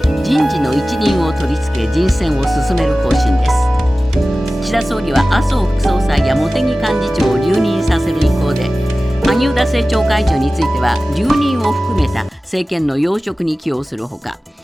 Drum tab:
RD |xxxxxxxxxxxx|xxxxxxxxxxxx|xxxxxxxxxxxx|
SD |---o-----o--|---o-----o--|---o-----o--|
BD |o-----o----o|o-----o----o|o-----o----o|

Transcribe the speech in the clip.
人事の一任を取り付け人選を進める方針です。岸田総理は麻生副総裁や茂木幹事長を留任させる意向で萩生田政調会長については留任を含めた政権の要職に起用するほか